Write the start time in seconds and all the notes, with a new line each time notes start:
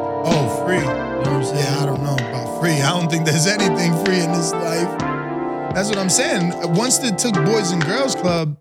Already playing: G2 D3 G3 A#3 E4 A#4
0.31 snare, closed hi-hat
0.76 C2 C3 A#3 D4 E4 C5, kick
1.23 E1 D3 E3 G3 A#3 D4 E4 G4, kick, closed hi-hat
1.96 E1, kick
2.18 finger snap, closed hi-hat
2.65 closed hi-hat
2.77 closed hi-hat
2.89 closed hi-hat
3.01 closed hi-hat
3.12 D4, closed hi-hat
3.58 E3 A#3 D4 G4, closed hi-hat
4.06 G1, finger snap, closed hi-hat
4.30 E4 G4
4.53 A4
4.77 G4 A#4
4.99 D1 D3 F3 C4 E4 F4 E5, kick, closed hi-hat
5.71 D1, kick
5.93 finger snap, closed hi-hat
6.41 closed hi-hat
6.52 closed hi-hat
6.64 closed hi-hat
6.76 closed hi-hat
6.87 closed hi-hat
7.33 D3 C4 E4 G4, closed hi-hat
7.81 finger snap, closed hi-hat
8.28 D1, kick